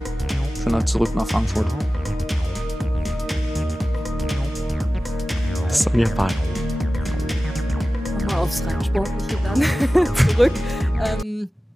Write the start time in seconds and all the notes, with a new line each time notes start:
Already playing: D#3 A#3 D#4 A#4 D#5 F#5
0.05 D#1, cross-stick, open hi-hat
0.20 C#2, closed hi-hat
0.30 C#3, kick, snare, clap, closed hi-hat
0.45 D#3, closed hi-hat
0.55 D#1, open hi-hat
0.70 D#2, closed hi-hat
0.75 D#6
0.80 F#2, kick, closed hi-hat
0.95 D#1 F#3
1.05 D#1, cross-stick, open hi-hat
1.20 closed hi-hat
1.30 D#2, kick, clap, closed hi-hat
1.45 F#2
1.55 D#2, open hi-hat
1.70 D#3, closed hi-hat
1.80 F#2, kick, snare, closed hi-hat
1.95 D#2, cross-stick
2.05 D#1 G#2, cross-stick, open hi-hat
2.20 D#2, closed hi-hat
2.30 D#2, kick, snare, clap, closed hi-hat
2.45 F#2, closed hi-hat
2.55 D#1, snare, open hi-hat
2.70 closed hi-hat
2.80 D#2, kick, closed hi-hat
2.95 D#1 D#2
3.05 D#1 D#2, snare, open hi-hat
3.20 closed hi-hat
3.30 D#2, kick, clap, closed hi-hat
3.55 D#2 D#3, open hi-hat
3.63 C#5
3.70 D#2, open hi-hat
3.80 D#2, kick, snare, closed hi-hat
3.95 cross-stick
4.05 D#1, cross-stick, open hi-hat
4.20 C#2, closed hi-hat
4.30 C#3, kick, snare, clap, closed hi-hat
4.45 D#3, closed hi-hat
4.55 D#1, open hi-hat
4.70 D#2, closed hi-hat
4.75 G#6
4.80 F#2, kick, closed hi-hat
4.94 D#1 F#3
5.05 D#1, cross-stick, open hi-hat
5.20 closed hi-hat
5.30 D#2, kick, clap, closed hi-hat
5.45 F#2
5.55 D#2, open hi-hat
5.70 D#3, closed hi-hat
5.80 F#2, kick, snare, closed hi-hat
5.95 D#2, cross-stick
6.05 D#1 G#2, cross-stick, open hi-hat
6.20 D#2, closed hi-hat
6.30 D#2, kick, snare, clap, closed hi-hat
6.45 F#2, closed hi-hat
6.55 D#1, snare, open hi-hat
6.70 closed hi-hat
6.80 D#2, kick, closed hi-hat
6.95 D#1 D#2, cross-stick, closed hi-hat
7.05 D#1 A#1, snare, open hi-hat
7.20 closed hi-hat
7.30 F#2, kick, clap, closed hi-hat
7.45 D#3
7.55 A#1 D#3, open hi-hat
7.70 C#2, open hi-hat
7.80 G#4 G#5, kick, snare, closed hi-hat
7.95 cross-stick
8.05 D#1, cross-stick, open hi-hat
8.20 C#2, closed hi-hat
8.30 C#3, kick, snare, clap, closed hi-hat
8.45 D#3, closed hi-hat
8.55 D#1, open hi-hat
8.70 D#2, closed hi-hat
8.75 D#6
8.80 F#2, kick, closed hi-hat
8.95 D#1 F#3
9.05 D#1, cross-stick, open hi-hat
9.20 closed hi-hat
9.30 D#2, kick, clap, closed hi-hat
9.45 F#2
9.55 D#2, open hi-hat
9.70 D#3, closed hi-hat
9.80 F#2, kick, snare, closed hi-hat
9.95 D#2, cross-stick
10.05 D#1 G#2, cross-stick, open hi-hat
10.20 D#2, closed hi-hat
10.30 D#2, kick, snare, clap, closed hi-hat
10.45 F#2, closed hi-hat
10.55 D#1, snare, open hi-hat
10.70 closed hi-hat
10.80 D#2, kick, closed hi-hat
10.94 D#1 D#2
11.05 D#1 D#2, snare, open hi-hat
11.20 closed hi-hat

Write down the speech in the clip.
Für zurück nach Frankfurt. Sonja Pahl nochmal aufs rein Sportliche dann zurück. Ähm,